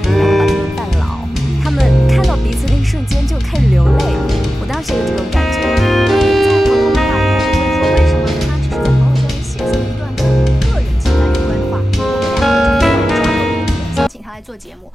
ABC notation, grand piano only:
X:1
M:4/4
L:1/8
Q:"Swing" 1/4=136
K:Cphr
V:1 name="Grand piano"
z8 | [F,B,EAc]3 z4 z | z [E,A,DGB]3 z2 [F,B,EAc] z | z [B,CEGc]3 z2 [B,CEGB] z |
z3 [D,FAce]3 z [F,B,EAB] | z3 [F,B,EAc] z2 [F,B,EAc] z | z2 [=D,G,CFB]3 z3 | [K:Ebphr] z2 [B,,F,EAB]3 z3 |]